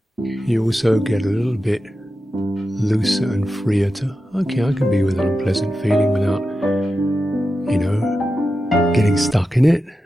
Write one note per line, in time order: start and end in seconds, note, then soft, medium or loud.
0.18 2.29 C2 soft
0.91 1.61 D#3 soft
0.91 1.61 C4 soft
0.91 1.61 D4 soft
2.33 4.43 G2 soft
3.03 3.72 G3 soft
3.03 3.72 B3 soft
3.03 3.73 D4 soft
4.46 6.58 C3 medium
4.81 6.23 G3 soft
4.81 5.16 C5 medium
5.18 5.90 C4 soft
5.18 5.91 G4 medium
5.18 5.93 D5 medium
5.55 6.25 D#4 soft
5.91 6.61 C4 soft
5.91 6.59 G4 medium
5.91 6.65 D#5 medium
6.27 6.61 D#4 soft
6.62 8.69 G2 medium
6.62 8.00 G4 medium
6.62 8.00 B4 medium
6.62 7.66 D5 medium
6.98 8.34 D3 soft
7.33 8.01 B3 soft
7.67 8.36 D4 soft
7.67 8.00 D5 medium
8.02 8.71 B3 soft
8.02 8.19 F5 medium
8.20 8.69 G5 medium
8.37 8.72 D4 medium
8.71 9.31 F2 medium
8.71 9.31 G#4 medium
8.71 9.31 D5 medium
8.71 9.31 F5 loud
9.07 9.31 D3 medium